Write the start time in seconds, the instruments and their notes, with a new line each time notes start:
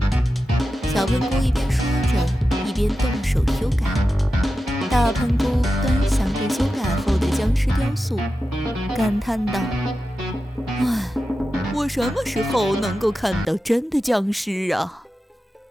0.01 overdriven electric guitar G2
0.12 upright bass B1, overdriven electric guitar B2, kick, closed hi-hat
0.26 closed hi-hat
0.36 closed hi-hat
0.49 upright bass B1, overdriven electric guitar A#2, kick
0.60 snare, closed hi-hat
0.73 snare
0.84 upright bass F#1, overdriven electric guitar D#3, closed hi-hat
0.97 overdriven electric guitar A#3, snare
1.07 upright bass B1, overdriven electric guitar F#3, closed hi-hat
1.21 overdriven electric guitar B3, snare
1.31 upright bass F#1, overdriven electric guitar A#2, closed hi-hat
1.46 kick
1.56 snare, closed hi-hat
1.69 upright bass B1, kick
1.80 overdriven electric guitar B2, open hi-hat
2.03 upright bass B1, overdriven electric guitar B2, kick, closed hi-hat
2.17 overdriven electric guitar B3, snare
2.27 closed hi-hat
2.41 upright bass B1, kick
2.51 overdriven electric guitar F#3, snare, closed hi-hat
2.65 snare
2.75 upright bass F#1, closed hi-hat
2.89 snare
2.99 upright bass B1, overdriven electric guitar B2, closed hi-hat
3.13 snare
3.24 upright bass F#1, closed hi-hat
3.37 kick
3.48 snare, closed hi-hat
3.61 upright bass G1
3.72 kick, closed hi-hat
3.86 overdriven electric guitar F#2
3.95 upright bass G1, overdriven electric guitar G2, kick, closed hi-hat
4.09 closed hi-hat
4.19 closed hi-hat
4.33 upright bass G1, overdriven electric guitar F#2, kick
4.44 snare, closed hi-hat
4.58 snare
4.67 upright bass G2, overdriven electric guitar C#3, closed hi-hat
4.81 overdriven electric guitar F#3, snare
4.91 upright bass G1, overdriven electric guitar D3, closed hi-hat
5.05 overdriven electric guitar G3, snare
5.15 upright bass D2, overdriven electric guitar F#2, closed hi-hat
5.30 kick
5.40 snare, closed hi-hat
5.53 upright bass G1, kick
5.64 overdriven electric guitar G2, open hi-hat
5.88 upright bass G1, overdriven electric guitar G2, kick, closed hi-hat
6.02 overdriven electric guitar G3, snare
6.12 snare, closed hi-hat
6.26 upright bass G1, snare
6.36 overdriven electric guitar D3, closed hi-hat
6.50 snare, closed hi-hat
6.60 upright bass G2, snare, closed hi-hat
6.74 snare
6.84 upright bass G1, overdriven electric guitar G2, closed hi-hat
6.98 snare
7.07 upright bass D2, snare, closed hi-hat
7.22 snare, closed hi-hat
7.32 snare, closed hi-hat
7.45 upright bass G1
7.56 closed hi-hat
7.69 overdriven electric guitar F#2, kick
7.80 upright bass B1, overdriven electric guitar B2, closed hi-hat, sub drop
7.94 closed hi-hat
8.04 closed hi-hat
8.18 overdriven electric guitar A#2
8.28 closed hi-hat
8.41 snare
8.52 overdriven electric guitar D#3, closed hi-hat
8.65 overdriven electric guitar A#3, snare
8.75 overdriven electric guitar F#3, closed hi-hat
8.89 overdriven electric guitar B3, snare
8.99 overdriven electric guitar A#2, closed hi-hat
9.24 closed hi-hat
9.48 overdriven electric guitar B2, open hi-hat
9.62 snare
9.72 upright bass B1, overdriven electric guitar B2, closed hi-hat
9.86 overdriven electric guitar B3, snare
9.96 closed hi-hat
10.20 overdriven electric guitar F#3, closed hi-hat
10.34 snare
10.44 closed hi-hat
10.58 snare
10.68 overdriven electric guitar B2, closed hi-hat
10.82 snare
10.92 closed hi-hat
11.16 snare, closed hi-hat
11.30 snare, closed hi-hat
11.39 upright bass G1, snare, closed hi-hat
11.54 overdriven electric guitar F#2, snare
11.64 overdriven electric guitar G2, closed hi-hat
11.78 closed hi-hat
11.88 closed hi-hat
12.02 overdriven electric guitar F#2
12.12 closed hi-hat
12.26 snare
12.36 overdriven electric guitar C#3, closed hi-hat
12.50 overdriven electric guitar F#3, snare
12.60 overdriven electric guitar D3, closed hi-hat
12.74 overdriven electric guitar G3, snare
12.84 overdriven electric guitar F#2, closed hi-hat
13.08 closed hi-hat
13.32 upright bass G1, overdriven electric guitar G2, open hi-hat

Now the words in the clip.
小喷菇一边说着，一边动手修改。大喷菇端详着修改后的僵尸雕塑，感叹道：“唉，我什么时候能够看到真的僵尸啊？”